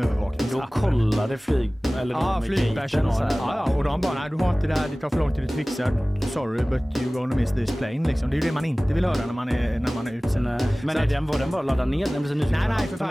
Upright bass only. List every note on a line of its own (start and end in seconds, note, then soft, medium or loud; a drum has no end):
0.03 0.41 D2 loud
0.57 muted upright bass stroke medium
0.76 1.14 A1 medium
1.30 muted upright bass stroke medium
1.48 1.61 C2 medium
1.66 muted upright bass stroke medium
1.84 2.00 C2 medium
2.03 muted upright bass stroke medium
2.21 2.37 A#1 medium
2.39 muted upright bass stroke medium
2.56 2.72 A1 medium
2.75 muted upright bass stroke medium
2.94 3.32 G1 loud
3.48 muted upright bass stroke medium
3.67 4.05 C2 loud
4.22 muted upright bass stroke medium
4.40 4.78 G1 loud
4.95 muted upright bass stroke medium
5.12 5.51 D2 medium
5.67 muted upright bass stroke medium
5.85 6.24 G1 medium
6.40 muted upright bass stroke medium
6.59 6.97 D2 medium
7.14 muted upright bass stroke medium
7.32 7.70 G1 medium
7.87 muted upright bass stroke medium
8.05 8.43 D2 medium
8.59 muted upright bass stroke medium
8.78 9.16 G1 medium
9.33 muted upright bass stroke medium
9.51 9.89 D2 medium
10.06 muted upright bass stroke medium
10.24 10.36 G1 medium
10.43 muted upright bass stroke medium
10.61 10.76 G1 medium
10.79 muted upright bass stroke medium
10.97 11.12 A1 medium
11.15 muted upright bass stroke medium
11.33 11.48 B1 medium
11.51 muted upright bass stroke medium
11.69 12.08 C2 medium
12.24 muted upright bass stroke medium
12.42 12.80 G1 medium